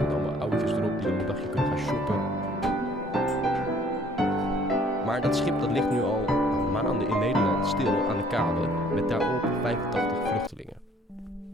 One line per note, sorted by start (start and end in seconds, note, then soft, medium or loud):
0.00 0.42 D2 medium
0.00 0.42 D3 medium
0.00 0.50 F#4 medium
0.00 0.45 D5 medium
0.52 0.95 A1 medium
0.52 0.95 A2 medium
0.52 1.02 F#4 medium
0.52 0.97 D5 medium
1.05 1.35 F#3 soft
1.05 1.34 C4 soft
1.05 1.34 D4 soft
1.05 1.55 F#4 medium
1.05 1.50 C5 medium
1.57 2.00 D2 medium
1.57 2.00 D3 medium
1.57 1.87 C5 medium
1.57 1.84 A5 medium
1.88 2.59 D5 medium
1.88 2.52 B5 medium
2.09 2.54 G1 medium
2.09 2.55 G2 medium
2.62 2.92 G3 soft
2.62 2.92 B3 soft
2.62 2.93 D4 soft
2.62 3.13 B4 medium
2.62 3.07 G5 medium
3.14 3.59 C2 medium
3.14 3.59 C3 medium
3.14 3.44 C5 medium
3.14 3.40 A5 medium
3.44 4.16 B4 medium
3.44 4.08 G5 medium
3.66 3.95 G3 soft
3.66 3.96 B3 soft
3.66 3.96 E4 soft
4.18 4.64 G1 medium
4.18 4.64 G2 medium
4.18 4.69 A4 medium
4.18 4.64 F#5 medium
4.70 5.00 G3 soft
4.70 5.00 B3 medium
4.70 5.01 D4 medium
4.70 5.21 G4 medium
4.70 5.16 E5 medium
5.23 5.69 D2 medium
5.23 5.69 D3 medium
5.23 5.73 G4 medium
5.23 5.68 D5 loud
5.77 6.06 G3 soft
5.77 6.07 B3 soft
5.77 6.06 D4 soft
5.77 6.26 B4 medium
5.77 6.22 G5 medium
6.28 6.74 D2 medium
6.28 6.74 D3 medium
6.28 7.09 D5 medium
6.28 7.00 B5 loud
6.82 7.11 F#3 medium
6.82 7.11 C4 soft
6.82 7.11 D#4 medium
7.11 7.34 D#5 medium
7.11 7.31 C6 medium
7.34 7.79 G1 medium
7.34 7.79 G2 medium
7.34 7.84 D5 medium
7.34 7.80 B5 loud
7.86 8.15 G3 medium
7.86 8.15 B3 soft
7.86 8.16 D4 medium
7.86 8.36 C5 medium
7.86 8.31 A5 medium
8.38 8.83 E2 medium
8.38 8.83 E3 medium
8.38 9.18 D5 medium
8.38 9.09 B5 medium
8.90 9.20 G#3 medium
8.90 9.20 B3 soft
8.90 9.21 D4 soft
9.20 9.71 B4 medium
9.20 9.66 G#5 medium
9.43 9.89 B1 medium
9.43 9.89 B2 medium
9.96 10.25 G#3 medium
9.96 10.25 B3 soft
9.96 10.25 D4 soft
9.96 10.25 B4 medium
9.96 10.22 F#5 medium
10.25 10.47 C#5 medium
10.25 10.47 G5 medium